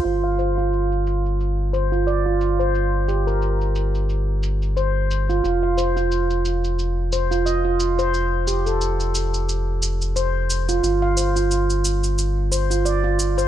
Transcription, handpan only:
X:1
M:4/4
L:1/16
Q:"Swing 16ths" 1/4=89
K:Gm
V:1 name="Handpan"
F f c F z6 c F d F z c | z2 G B z8 c3 F | F f c F z6 c F e F z c | z2 G A z8 c3 F |
F f c F z6 c F d F z c |]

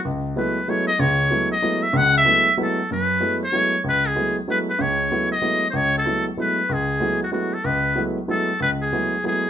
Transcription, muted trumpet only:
X:1
M:3/4
L:1/16
Q:"Swing" 1/4=189
K:F#dor
V:1 name="Muted trumpet"
z4 B4 c2 d2 | c6 d4 e2 | f2 e6 A4 | B6 c6 |
B2 G4 z2 B2 B2 | c6 d4- d3/2 ^B/2 | c2 A4 z2 B4 | G6 F2 F2 A2 |
B4- B/2 z3 z/2 A4 | B2 G6 G4 |]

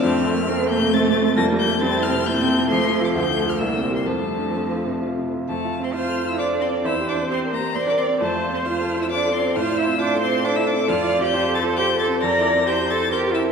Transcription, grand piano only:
X:1
M:3/4
L:1/8
Q:1/4=134
K:F
V:1 name="Grand piano"
(3F,, A, B, (3A, C C, (3C C, C | (3F,, G, A, (3G, E C, (3E C, E | (3F,, A, [FA] (3D,, A, [FA] (3C,, C [GB] | (3F,, C D (3C F C, (3F C, F |
(3F,, F C (3F A F (3c A C | (3E,, G C (3G B G (3c B C | (3F,, F C (3F A F (3c A C | (3A,, F C (3F A F (3c A C |
(3F,, F C (3F A F (3c A C | (3F,, E C (3E G E (3c G C |]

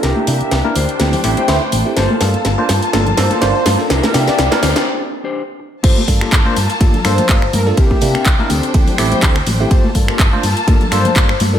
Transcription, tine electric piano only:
X:1
M:4/4
L:1/16
Q:"Swing 16ths" 1/4=124
K:Gdor
V:1 name="Tine electric piano"
z2 [B,DEG]3 [B,DEB] z2 [A,CEG]2 [A,CEG]2 [A,CEc] z2 [A,CEG] | z2 [B,DFA]3 [B,DFc] z2 [B,DFA]2 [B,DFA]2 [B,DFc] z2 [B,DFA] | z2 [B,DEG]3 [B,DEB] z8 z2 | z2 [B,DFA]3 [B,DFc] z2 [B,DFA]2 [B,DFA]2 [B,DFc] z2 [B,DFA] |
z2 [B,DEG]3 [B,DEB] z2 [A,CEG]2 [A,CEG]2 [A,CEc] z2 [A,CEG] | z2 [B,DFA]3 [B,DFc] z2 [B,DFA]2 [B,DFA]2 [B,DF] z2 [B,DFA] |]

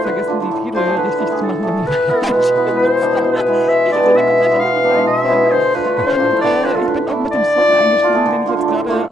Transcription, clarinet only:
X:1
M:4/4
L:1/16
Q:1/4=132
K:none
V:1 name="Clarinet"
B4 z2 c2 B4 A4 | B2 A2 B4 c4 B4 | e2 d2 e4 f4 e4 | c2 B2 c4 d2 B A B2 z2 |
d12 z4 |]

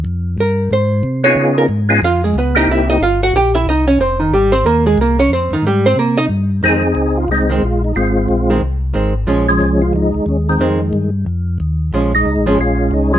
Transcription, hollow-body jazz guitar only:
X:1
M:4/4
L:1/8
Q:"Swing" 1/4=182
K:Fm
V:1 name="Hollow-body jazz guitar"
z2 B2 c3 d- | d B z2 [Ff] [A,A] [_C_c] [Ee] | [=E=e] [^D^d] [Ff] [_G_g] [=G=g] [Ee] [Dd] [_D_d] | [Cc] [E,E] [G,G] [Cc] [B,B] [A,A] [B,B] [Dd] |
[Cc] [E,E] [G,G] [Cc] [B,B] [Ee] z2 | [E,A,C] z4 [E,A,C] z2 | z3 [E,A,C] z2 [E,A,C] z | [F,A,D] z6 z |
[E,A,C] z6 z | [F,A,D] z2 [F,A,D] z4 |]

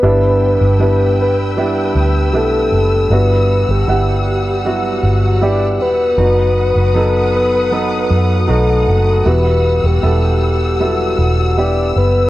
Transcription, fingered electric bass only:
X:1
M:4/4
L:1/16
Q:1/4=78
K:Em
V:1 name="Fingered electric bass" clef=bass
G,,,3 G,,,6- G,,, D,,2 B,,,2 F,,,2 | G,,,3 G,,, G,,,6 G,,,4 E,,,2 | F,,,3 F,,,6- F,,, F,,2 B,,,2 F,,,2 | E,,,3 E,,, E,,,6 E,,,4 F,,,2 |]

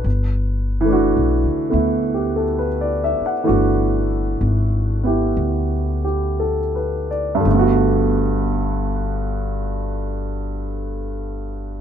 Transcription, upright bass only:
X:1
M:4/4
L:1/8
Q:"Swing" 1/4=61
K:G
V:1 name="Upright bass" clef=bass
G,,,2- (3G,,, B,,, D,, D,,3 z | G,,,2 _A,,,2 D,,4 | G,,,8 |]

